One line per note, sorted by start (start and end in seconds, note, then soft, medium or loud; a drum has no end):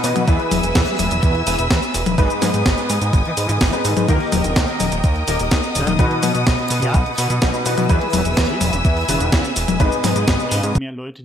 0.00 0.14 B2 medium
0.00 0.25 E3 medium
0.00 0.25 B3 medium
0.00 0.25 D#4 medium
0.00 0.25 F#4 medium
0.00 4.05 B4 medium
0.00 0.25 B4 medium
0.00 0.24 D#5 medium
0.00 0.26 F#5 medium
0.00 0.24 D#6 medium
0.00 open hi-hat loud
0.00 cabasa medium
0.16 0.26 B2 loud
0.16 closed hi-hat medium
0.16 high tom medium
0.16 cabasa soft
0.27 0.38 E2 loud
0.27 1.44 E3 loud
0.27 1.44 B3 medium
0.27 1.44 E4 medium
0.27 1.44 G#4 medium
0.27 1.44 B4 loud
0.27 2.16 E5 medium
0.27 2.16 G#5 medium
0.27 2.16 E6 medium
0.27 kick loud
0.27 closed hi-hat medium
0.27 cabasa soft
0.40 closed hi-hat soft
0.51 0.61 E1 loud
0.51 open hi-hat loud
0.51 high tom medium
0.51 cabasa medium
0.63 0.73 E1 medium
0.63 closed hi-hat medium
0.63 cabasa soft
0.75 0.85 E2 medium
0.75 kick loud
0.75 snare loud
0.75 closed hi-hat medium
0.75 cabasa soft
0.87 closed hi-hat soft
0.99 1.09 E1 medium
0.99 open hi-hat loud
0.99 high tom medium
0.99 cabasa medium
1.11 1.21 E1 loud
1.11 closed hi-hat medium
1.11 cabasa soft
1.23 1.43 E2 medium
1.23 kick loud
1.23 closed hi-hat medium
1.23 cabasa soft
1.35 closed hi-hat soft
1.47 1.57 E1 medium
1.47 1.60 E3 medium
1.47 1.60 B3 medium
1.47 1.60 E4 medium
1.47 1.60 G#4 medium
1.47 1.60 B4 medium
1.47 open hi-hat loud
1.47 cabasa medium
1.59 1.68 E1 medium
1.59 closed hi-hat medium
1.59 cabasa soft
1.71 1.80 E2 loud
1.71 kick loud
1.71 snare loud
1.71 closed hi-hat medium
1.71 cabasa soft
1.82 closed hi-hat soft
1.82 cabasa soft
1.94 2.04 E1 loud
1.94 open hi-hat loud
1.94 cabasa medium
2.06 2.16 E1 medium
2.06 closed hi-hat medium
2.06 high tom medium
2.06 cabasa soft
2.18 2.28 G#1 loud
2.18 3.58 G#2 loud
2.18 3.58 B3 medium
2.18 3.58 D#4 medium
2.18 3.58 G#4 medium
2.18 3.58 B4 loud
2.18 7.86 D#5 medium
2.18 4.07 G#5 medium
2.18 4.07 D#6 medium
2.18 kick loud
2.18 closed hi-hat medium
2.18 cabasa soft
2.30 closed hi-hat soft
2.30 cabasa soft
2.42 2.52 G#2 loud
2.42 snare medium
2.42 open hi-hat loud
2.42 high tom medium
2.42 cabasa medium
2.54 2.64 G#2 medium
2.54 closed hi-hat medium
2.54 cabasa soft
2.66 2.76 G#1 medium
2.66 kick loud
2.66 snare loud
2.66 closed hi-hat medium
2.66 cabasa soft
2.78 closed hi-hat soft
2.78 cabasa soft
2.90 2.99 G#2 medium
2.90 open hi-hat loud
2.90 cabasa medium
3.01 3.11 G#2 medium
3.01 closed hi-hat medium
3.01 cabasa soft
3.13 3.23 G#1 loud
3.13 kick loud
3.13 closed hi-hat medium
3.13 cabasa soft
3.25 closed hi-hat soft
3.37 3.47 G#2 medium
3.37 open hi-hat loud
3.37 cabasa medium
3.49 3.59 G#2 loud
3.49 closed hi-hat medium
3.49 cabasa soft
3.61 3.71 G#1 loud
3.61 kick loud
3.61 snare loud
3.61 closed hi-hat medium
3.61 cabasa soft
3.73 4.06 G#2 medium
3.73 4.06 B3 medium
3.73 4.06 D#4 medium
3.73 4.06 G#4 medium
3.73 4.06 B4 loud
3.73 closed hi-hat soft
3.73 cabasa soft
3.85 3.95 G#2 loud
3.85 open hi-hat loud
3.85 cabasa medium
3.97 4.07 G#2 loud
3.97 closed hi-hat medium
3.97 high tom medium
3.97 cabasa soft
4.09 4.18 D#2 loud
4.09 5.25 D#3 medium
4.09 5.25 A#3 medium
4.09 5.25 D#4 medium
4.09 5.25 G4 medium
4.09 5.97 A#4 medium
4.09 5.25 A#4 loud
4.09 5.97 G5 medium
4.09 7.86 D#6 medium
4.09 kick loud
4.09 closed hi-hat medium
4.09 cabasa soft
4.20 closed hi-hat soft
4.32 4.42 D#1 loud
4.32 open hi-hat loud
4.32 high tom medium
4.32 cabasa medium
4.44 4.54 D#1 medium
4.44 closed hi-hat medium
4.44 cabasa soft
4.56 4.66 D#2 medium
4.56 kick loud
4.56 snare loud
4.56 closed hi-hat medium
4.56 cabasa soft
4.68 closed hi-hat soft
4.80 4.90 D#1 medium
4.80 open hi-hat loud
4.80 high tom medium
4.80 cabasa medium
4.92 5.02 D#1 medium
4.92 closed hi-hat medium
4.92 cabasa soft
5.04 5.24 D#2 medium
5.04 kick loud
5.04 closed hi-hat medium
5.04 cabasa soft
5.16 closed hi-hat soft
5.28 5.38 D#1 medium
5.28 5.41 D#3 medium
5.28 5.41 A#3 medium
5.28 5.41 D#4 medium
5.28 5.41 G4 medium
5.28 5.41 A#4 medium
5.28 open hi-hat loud
5.28 cabasa medium
5.40 5.49 D#1 loud
5.40 closed hi-hat medium
5.40 cabasa soft
5.51 5.61 D#2 loud
5.51 kick loud
5.51 snare loud
5.51 closed hi-hat medium
5.51 cabasa soft
5.63 closed hi-hat soft
5.63 cabasa soft
5.75 5.85 D#1 medium
5.75 open hi-hat loud
5.75 cabasa medium
5.87 5.97 D#1 loud
5.87 closed hi-hat medium
5.87 high tom medium
5.87 cabasa soft
5.99 6.09 B1 loud
5.99 7.39 B2 loud
5.99 7.39 B3 medium
5.99 7.39 D#4 medium
5.99 7.39 F#4 medium
5.99 7.39 B4 loud
5.99 10.71 B4 medium
5.99 7.88 F#5 medium
5.99 kick loud
5.99 closed hi-hat medium
5.99 cabasa soft
6.11 closed hi-hat soft
6.23 6.33 B2 loud
6.23 open hi-hat loud
6.23 high tom medium
6.23 cabasa medium
6.35 6.45 B2 medium
6.35 closed hi-hat medium
6.35 cabasa soft
6.47 6.57 B1 medium
6.47 kick loud
6.47 snare loud
6.47 closed hi-hat medium
6.47 cabasa soft
6.59 closed hi-hat soft
6.70 6.80 B2 medium
6.70 open hi-hat loud
6.70 cabasa medium
6.82 6.92 B2 loud
6.82 closed hi-hat medium
6.82 cabasa soft
6.94 7.04 B1 medium
6.94 kick loud
6.94 closed hi-hat medium
6.94 cabasa soft
7.06 closed hi-hat soft
7.18 7.28 B2 loud
7.18 open hi-hat loud
7.18 cabasa medium
7.30 7.40 B2 loud
7.30 closed hi-hat medium
7.30 cabasa soft
7.42 7.52 B1 medium
7.42 7.63 B2 medium
7.42 7.63 B3 medium
7.42 7.63 D#4 medium
7.42 7.63 F#4 medium
7.42 7.63 B4 medium
7.42 kick loud
7.42 snare loud
7.42 closed hi-hat medium
7.42 cabasa soft
7.54 closed hi-hat soft
7.54 cabasa soft
7.66 7.76 B2 medium
7.66 7.87 E3 medium
7.66 7.87 B3 medium
7.66 7.87 D#4 medium
7.66 7.87 F#4 medium
7.66 7.87 B4 medium
7.66 open hi-hat loud
7.66 cabasa medium
7.78 7.88 B2 loud
7.78 closed hi-hat medium
7.78 high tom medium
7.78 cabasa soft
7.89 7.99 E2 loud
7.89 9.06 E3 loud
7.89 9.06 B3 medium
7.89 9.06 E4 medium
7.89 9.06 G#4 medium
7.89 9.06 B4 loud
7.89 9.78 E5 medium
7.89 10.72 G#5 medium
7.89 9.78 E6 medium
7.89 kick loud
7.89 closed hi-hat medium
7.89 cabasa soft
8.01 closed hi-hat soft
8.13 8.23 E1 loud
8.13 open hi-hat loud
8.13 high tom medium
8.13 cabasa medium
8.25 8.35 E1 medium
8.25 closed hi-hat medium
8.25 cabasa soft
8.37 8.47 E2 medium
8.37 kick loud
8.37 snare loud
8.37 closed hi-hat medium
8.37 cabasa soft
8.49 closed hi-hat soft
8.61 8.71 E1 medium
8.61 open hi-hat loud
8.61 high tom medium
8.61 cabasa medium
8.73 8.83 E1 loud
8.73 closed hi-hat medium
8.73 cabasa soft
8.85 9.05 E2 medium
8.85 kick loud
8.85 closed hi-hat medium
8.85 cabasa soft
8.97 closed hi-hat soft
9.09 9.18 E1 medium
9.09 9.21 E3 medium
9.09 9.21 B3 medium
9.09 9.21 E4 medium
9.09 9.21 G#4 medium
9.09 9.21 B4 medium
9.09 open hi-hat loud
9.09 cabasa medium
9.20 9.30 E1 medium
9.20 closed hi-hat medium
9.20 cabasa soft
9.32 9.42 E2 loud
9.32 kick loud
9.32 snare loud
9.32 closed hi-hat medium
9.32 cabasa soft
9.44 closed hi-hat soft
9.44 cabasa soft
9.56 9.66 E1 medium
9.56 open hi-hat loud
9.56 cabasa medium
9.68 9.78 E1 loud
9.68 closed hi-hat medium
9.68 high tom medium
9.68 cabasa soft
9.80 9.90 G#1 loud
9.80 10.74 G#2 loud
9.80 10.74 B3 medium
9.80 10.74 D#4 loud
9.80 10.74 G#4 medium
9.80 10.74 B4 loud
9.80 10.74 D#5 medium
9.80 10.74 D#6 medium
9.80 kick loud
9.80 closed hi-hat medium
9.80 cabasa soft
9.92 closed hi-hat soft
9.92 cabasa soft
10.04 10.14 G#2 loud
10.04 snare medium
10.04 open hi-hat loud
10.04 high tom medium
10.04 cabasa medium
10.16 10.26 G#2 medium
10.16 closed hi-hat medium
10.16 cabasa soft
10.28 10.38 G#1 medium
10.28 kick loud
10.28 snare loud
10.28 closed hi-hat medium
10.28 cabasa soft
10.40 closed hi-hat soft
10.40 cabasa soft
10.51 10.61 G#2 medium
10.51 open hi-hat loud
10.51 cabasa medium
10.63 10.73 G#2 loud
10.63 closed hi-hat medium
10.63 cabasa soft